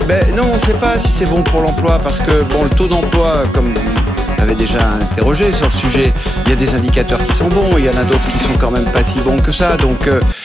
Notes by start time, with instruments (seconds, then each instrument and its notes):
Already playing: ambient pad F#3 A#3, sitar C#4
0.01 analog synth bass F#1, acid bass E3, open hi-hat, high bongo
0.11 analog synth bass F#2, acid bass G3, closed hi-hat
0.21 acid bass F#3, sitar C#4, kick, closed hi-hat
0.32 analog synth bass F#1, acid bass E3, sitar F#3, high bongo
0.42 analog synth bass F#1, sitar F#3, acid bass F#3, open hi-hat
0.53 analog synth bass F#1, acid bass F#3, sitar C#4, closed hi-hat
0.63 wobble bass F#3, sitar F#3, acid bass C#4, kick, clap, closed hi-hat
0.74 analog synth bass F#2, sitar F#3, acid bass G3, high bongo
0.84 analog synth bass F#1, acid bass C#4, sitar E4, open hi-hat
0.94 analog synth bass F#1, acid bass F#3, sitar F#3, wobble bass A#3, closed hi-hat
1.05 acid bass E3, sitar F#4, kick, closed hi-hat, high bongo
1.15 analog synth bass F#1, acid bass E3
1.26 analog synth bass F#1, acid bass F#3, open hi-hat
1.36 analog synth bass F#1, acid bass F#3, closed hi-hat
1.46 acid bass F#4, kick, clap, closed hi-hat, high bongo
1.57 analog synth bass F#1, acid bass G3
1.67 analog synth bass F#1, acid bass E3, open hi-hat
1.78 analog synth bass F#2, acid bass F#4, closed hi-hat, high bongo
1.88 acid bass F#3, wobble bass A#3, ambient pad C#4, sitar C#4, kick, closed hi-hat, high bongo
1.99 analog synth bass F#1, acid bass E3, sitar F#3
2.09 analog synth bass F#1, acid bass F#3, sitar F#3, open hi-hat, ride
2.19 analog synth bass F#1, acid bass F#3, sitar B3, closed hi-hat
2.30 sitar F#3, acid bass C#4, kick, clap, closed hi-hat, high bongo
2.40 analog synth bass F#2, sitar F#3, acid bass G3
2.51 analog synth bass F#1, sitar C#4, acid bass G4, clap, open hi-hat, ride
2.61 analog synth bass F#1, acid bass F#3, sitar F#3, closed hi-hat, high bongo
2.71 acid bass E3, sitar C#4, kick, closed hi-hat
2.82 analog synth bass F#1, acid bass E3
2.92 analog synth bass F#1, acid bass F#3, open hi-hat, ride
3.03 analog synth bass F#1, acid bass F#3, closed hi-hat, high bongo
3.13 acid bass C#4, kick, clap, closed hi-hat
3.24 analog synth bass F#1, acid bass G3
3.34 analog synth bass F#1, acid bass E3, wobble bass A#3, open hi-hat, ride, high bongo
3.44 analog synth bass F#2, acid bass G3, closed hi-hat
3.55 acid bass F#3, wobble bass A#3, sitar B3, kick, closed hi-hat
3.65 analog synth bass F#1, sitar C#3, acid bass E3
3.76 analog synth bass F#1, sitar C#3, acid bass F#3, open hi-hat, ride, high bongo
3.86 analog synth bass F#1, acid bass F#3, sitar A#3, closed hi-hat
3.96 sitar C#3, acid bass C#4, kick, clap, closed hi-hat
4.07 analog synth bass F#2, sitar C#3, acid bass G3, high bongo
4.17 analog synth bass F#1, sitar B3, acid bass G4, open hi-hat, ride
4.28 analog synth bass F#1, sitar C#3, acid bass F#3, closed hi-hat
4.38 acid bass E3, sitar B3, kick, closed hi-hat
4.49 analog synth bass F#1, acid bass E3, high bongo
4.59 analog synth bass F#1, acid bass F#3, open hi-hat, ride
4.69 analog synth bass F#1, acid bass F#3, closed hi-hat
4.80 acid bass C#4, kick, clap, closed hi-hat, high bongo
4.90 analog synth bass F#1, acid bass G3
5.01 analog synth bass F#1, acid bass E3, open hi-hat, ride
5.11 analog synth bass F#2, acid bass G3, closed hi-hat
5.21 acid bass F#3, wobble bass A#3, sitar B3, ambient pad F#4, kick, closed hi-hat, high bongo
5.32 analog synth bass F#1, sitar C#3, acid bass E3
5.42 analog synth bass F#1, sitar C#3, acid bass F#3, open hi-hat, ride
5.53 analog synth bass F#1, acid bass F#3, sitar A#3, closed hi-hat, high bongo
5.63 sitar C#3, acid bass C#4, kick, clap, closed hi-hat
5.74 analog synth bass F#2, sitar C#3, acid bass G3
5.84 analog synth bass F#1, sitar B3, acid bass G4, clap, open hi-hat, ride
5.94 analog synth bass F#1, sitar C#3, acid bass F#3, wobble bass A#3, closed hi-hat, high bongo
6.05 acid bass E3, sitar B3, kick, closed hi-hat
6.15 analog synth bass F#1, acid bass E3
6.26 analog synth bass F#1, acid bass F#3, open hi-hat, ride, high bongo
6.36 analog synth bass F#1, acid bass F#3, closed hi-hat
6.46 acid bass C#4, kick, clap, closed hi-hat
6.57 analog synth bass F#1, acid bass G3
6.67 analog synth bass F#1, acid bass E3, open hi-hat, ride, high bongo
6.78 analog synth bass F#2, acid bass G3, closed hi-hat
6.88 acid bass F#3, sitar C#4, kick, closed hi-hat
6.99 analog synth bass F#1, acid bass E3, sitar F#3, high bongo
7.09 analog synth bass F#1, acid bass F#3, sitar F#3, open hi-hat, ride
7.19 analog synth bass F#1, acid bass F#3, sitar B3, closed hi-hat
7.30 sitar F#3, wobble bass F#3, acid bass C#4, kick, clap, closed hi-hat
7.40 analog synth bass F#2, sitar F#3, acid bass G3, high bongo
7.51 analog synth bass F#1, sitar A#3, acid bass G4, open hi-hat, ride
7.61 analog synth bass F#1, acid bass F#3, sitar F#3, wobble bass A#3, closed hi-hat
7.71 acid bass E3, sitar F#3, kick, clap, closed hi-hat, high bongo, reverse cymbal
7.82 analog synth bass F#1, acid bass E3
7.92 analog synth bass F#1, acid bass F#3, open hi-hat, ride
8.03 analog synth bass F#2, acid bass F#3, closed hi-hat
8.13 acid bass C#4, kick, snare, clap, closed hi-hat, high bongo
8.24 analog synth bass F#1, acid bass G3, snare
8.34 analog synth bass F#1, acid bass E3, open hi-hat, ride
8.41 analog synth bass F#1, acid bass G3, snare, closed hi-hat, high bongo
8.55 acid bass F#3, ambient pad F#3 C#4, wobble bass A#3, sitar C#4, kick, closed hi-hat, crash, high bongo
8.65 analog synth bass F#1, acid bass E3, sitar F#3
8.76 analog synth bass F#1, acid bass F#3, sitar F#3, open hi-hat, ride
8.86 analog synth bass F#1, acid bass F#3, sitar B3, closed hi-hat
8.96 sitar F#3, acid bass C#4, kick, clap, closed hi-hat, high bongo
9.07 analog synth bass F#2, sitar F#3, acid bass G3
9.17 analog synth bass F#1, sitar C#4, acid bass G4, clap, open hi-hat, ride
9.28 analog synth bass F#1, sitar F#3, acid bass F#3, closed hi-hat, high bongo
9.38 acid bass E3, sitar C#4, kick, closed hi-hat
9.49 analog synth bass F#1, acid bass E3
9.59 analog synth bass F#1, acid bass F#3, open hi-hat, ride
9.69 analog synth bass F#1, acid bass F#3, closed hi-hat, high bongo
9.80 acid bass C#4, kick, clap, closed hi-hat
9.90 analog synth bass F#1, acid bass G3
10.01 analog synth bass F#1, acid bass E3, wobble bass A#3, open hi-hat, ride, high bongo
10.11 analog synth bass F#2, acid bass G3, closed hi-hat
10.21 acid bass F#3, wobble bass A#3, sitar B3, kick, closed hi-hat